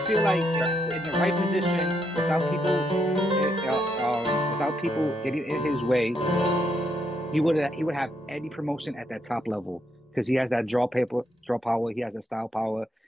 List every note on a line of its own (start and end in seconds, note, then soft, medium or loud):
0.00 1.08 E4 medium
0.06 0.16 G5 medium
0.15 0.85 E3 medium
0.15 0.28 A5 loud
0.27 0.39 C#6 medium
0.41 0.53 A#5 medium
0.54 0.65 A5 medium
0.66 0.89 G5 loud
0.91 1.02 F5 loud
1.05 1.15 E5 loud
1.13 1.36 F3 medium
1.13 2.59 D4 soft
1.13 1.63 D5 loud
1.37 1.61 G3 medium
1.63 1.99 F3 medium
1.63 1.76 F5 loud
1.79 1.89 G5 medium
1.91 2.02 F5 medium
2.02 2.14 E5 medium
2.16 2.38 E3 medium
2.16 2.37 D5 medium
2.40 2.63 D3 medium
2.64 2.88 D3 medium
2.64 3.12 D4 soft
2.64 3.09 A4 loud
2.90 3.14 F#3 medium
3.16 3.54 G3 medium
3.16 3.29 A#4 medium
3.31 3.43 C5 medium
3.43 3.56 D5 medium
3.58 3.70 A#4 medium
3.70 4.11 A3 medium
3.70 3.85 C#5 medium
3.87 3.99 E5 medium
3.99 4.13 F5 medium
4.14 4.28 E5 medium
4.25 4.68 D3 medium
4.25 4.74 A3 soft
4.25 4.75 F4 soft
4.25 5.61 D5 medium
4.86 5.31 A2 soft
5.50 5.97 D2 medium
6.15 11.07 D2 medium
6.21 11.13 A2 medium
6.26 11.18 F3 medium
6.33 11.25 A3 medium
6.39 11.31 D4 medium
6.45 11.37 F4 medium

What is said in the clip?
I feel like if in the right up. position without people uh, uh, um without people getting in his way, he would he would have any promotion at that top level because he has that draw paper draw power, he has that style power.